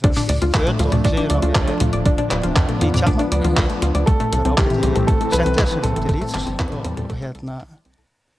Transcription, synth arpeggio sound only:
X:1
M:4/4
L:1/16
Q:1/4=119
K:Ddor
V:1 name="Synth arpeggio sound"
D D d F A A, F d D D d F A A, F d | D D d F A A, F d D D d F A A, F d | A, A, A C E E, C A A, A, A C E E, C A | A, A, A C E E, C A A, A, A C E E, C A |]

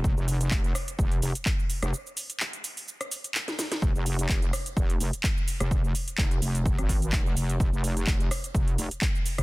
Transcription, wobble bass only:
X:1
M:4/4
L:1/16
Q:"Swing 16ths" 1/4=127
K:Fm
V:1 name="Wobble bass" clef=bass
F,,, F,,,3 F,,,2 z2 F,,,2 F,,, z4 F,,, | z16 | F,,, F,,,3 F,,,2 z2 F,,,2 F,,, z4 F,,,- | F,,,2 z2 F,,,2 F,,,3 A,,,3 F,,,2 F,,,2 |
F,,, F,,,3 F,,,2 z2 F,,,2 F,,, z4 F,,, |]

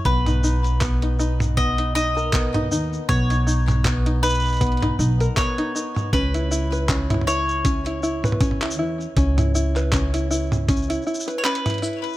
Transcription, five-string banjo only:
X:1
M:4/4
L:1/16
Q:"Swing 16ths" 1/4=79
K:C#dor
V:1 name="Five-string banjo"
B, D D2 B, D D2 B, D D A B, D D2 | B, D D2 B, D D2 B, D D A B, D D2 | C E E B C E E2 C E E B C E E2 | C E E B C E E2 C E E B C E E2 |]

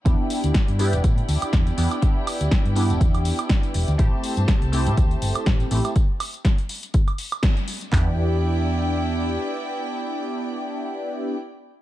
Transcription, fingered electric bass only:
X:1
M:4/4
L:1/16
Q:"Swing 16ths" 1/4=122
K:Em
V:1 name="Fingered electric bass" clef=bass
E,, z2 D,, z G,,2 E,,, A,, z D,, z E,, z E,, z | z3 D,, z G,,2 E,,, E,,2 z4 E,,, D,, | z3 G,, z C,,2 A,, D,, z G,,, z A,,, z A,,, z | z16 |
E,,12 z4 | z16 |]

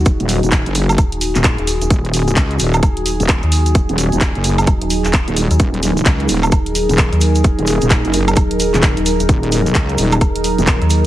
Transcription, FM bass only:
X:1
M:4/4
L:1/16
Q:"Swing 16ths" 1/4=130
K:Ebm
V:1 name="FM bass" clef=bass
E,,, z6 z E,,,3 z2 E,,,2 E,,, | z8 E,,,3 z2 E,,3 | E,,, z6 z E,,, E,,,2 E,,,2 z2 E,, | z8 E,,,3 z2 E,,3 |
E,,, z6 z E,,,3 z2 E,,,2 E,,, | z8 E,,,3 z2 E,,3 |]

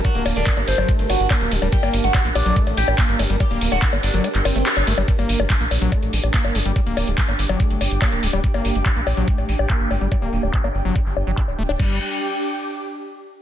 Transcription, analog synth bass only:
X:1
M:4/4
L:1/16
Q:1/4=143
K:Gm
V:1 name="Analog synth bass" clef=bass
z D,,, D,,, D,,, z G,,, G,,, G,,, z G,,, G,,, G,,, z D,,, D,,, D,,, | z G,,, G,,, G,,, z B,,, B,,, B,,, z A,,, A,,, A,,, z G,,, G,,, G,,, | z D,,, D,,, D,,, z G,,, G,,, G,,, z G,,, G,,, G,,, z G,,, G,,, G,,, | z G,,, G,,, G,,, z B,,, B,,, B,,, z A,,, A,,, A,,, z G,,, G,,, G,,, |
z D,,, D,,, D,,, z G,,, G,,, G,,, z G,,, G,,, G,,, z D,,, D,,, D,,, | z G,,, G,,, G,,, z B,,, B,,, B,,, z A,,, A,,, A,,, z G,,, G,,, G,,, | z D,,, D,,, D,,, z G,,, G,,, G,,, z G,,, G,,, G,,, z D,,, D,,, D,,, | G,,,2 z12 z2 |]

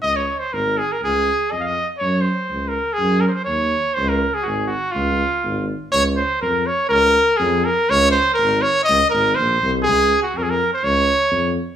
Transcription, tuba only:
X:1
M:2/4
L:1/8
Q:"Swing 16ths" 1/4=122
K:Db
V:1 name="Tuba" clef=bass
D,,2 A,,,2 | D,,2 F,,2 | G,,2 D,,2 | G,,2 E,,2 |
D,,2 A,,,2 | D,,2 A,,,2 | D,,2 F,,2 | D,,2 F,,2 |
D,,2 A,,,2 | D,, A,,, B,,, C,, | D,,2 F,,2 | D,,2 F,,2 |]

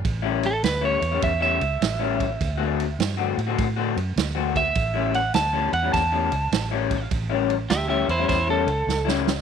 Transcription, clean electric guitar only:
X:1
M:4/4
L:1/16
Q:"Swing" 1/4=102
K:Amix
V:1 name="Clean electric guitar"
z [A,,G,CE] z3 [A,,G,CE] z [A,,G,CE] z [A,,G,CE] z3 [A,,G,CE] z2 | z [D,A,=CF] z3 [D,A,CF] z [D,A,CF] z [D,A,CF] z3 [D,A,CF] z2 | z [A,,G,CE] z3 [A,,G,CE] z [A,,G,CE] z [A,,G,CE] z3 [A,,G,CE] z2 | z [A,,G,CE] z3 [A,,G,CE] z [A,,G,CE] z [A,,G,CE] z3 [A,,G,CE] z2 |]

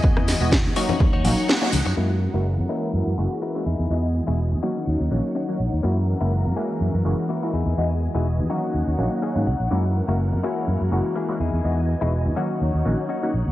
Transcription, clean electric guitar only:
X:1
M:4/4
L:1/16
Q:"Swing 16ths" 1/4=124
K:F#mix
V:1 name="Clean electric guitar"
[EGd]4 z2 [DFc]2 z [DFc] z6 | [EFA] z2 [EFA] z2 [EFA]3 z3 [EFA]2 [DEG]2- | [DEG] z2 [DEG] z2 [CDF]4- [CDF] z [CDF]2 z2 | [A,EF] z2 [A,EF] z2 [A,EG]3 z3 [A,EF]2 [DEG]2- |
[DEG] z2 [DEG] z2 [CDF]4- [CDF] z [CDGd]2 f2 | [A,EF] z2 [A,EF] z2 [A,EF]3 z3 [A,EG]2 [DEG]2- | [DEG] z2 [DEG] z2 [CDF]4- [CDF] z [CDF]2 z2 |]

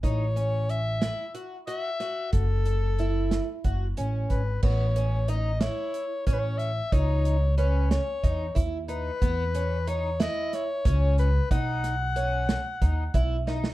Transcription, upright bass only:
X:1
M:7/8
L:1/8
Q:1/4=92
K:Alyd
V:1 name="Upright bass" clef=bass
A,,,4 z3 | F,,,4 F,,, A,,, G,,, | A,,,4 z A,,,2 | C,,4 E,, D,,2 |
E,,4 z C,,2 | B,,,4 D,, B,,,2 |]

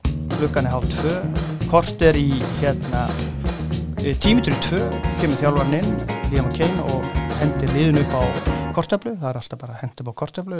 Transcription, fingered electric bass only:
X:1
M:4/4
L:1/16
Q:"Swing 16ths" 1/4=114
K:Ebm
V:1 name="Fingered electric bass" clef=bass
E,,2 z E,,3 E,,2 z E,3 B,,,2 z B,,, | E,,2 z E,,2 z E,,3 D,, z E,,3 G,, z | E,,2 z E,,3 E,,2 z E,3 B,,,2 z B,,, | E,,2 z E,,2 z E,,3 D,, z E,,3 G,, z |
E,,2 z12 z2 |]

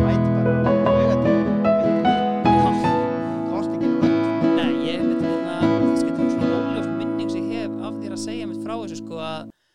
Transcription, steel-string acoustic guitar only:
X:1
M:4/4
L:1/16
Q:1/4=76
K:A
V:1 name="Steel-string acoustic guitar"
[E,,B,,E,G,B,E]3 [E,G,B,E] [E,,B,,E,G,B,E]2 [E,G,B,E] [E,G,B,E]2 [E,G,B,E] [E,G,B,E]2 [E,,B,,E,G,B,E] [E,G,B,E] [A,,E,B,CE]2- | [A,,E,B,CE]3 [B,CE] [A,,E,B,CE]2 [E,B,CE] [B,CE]2 [B,CE] [E,B,CE]2 [A,,E,B,CE] [B,CE]2 [B,CE] | [A,,E,B,CE]16 |]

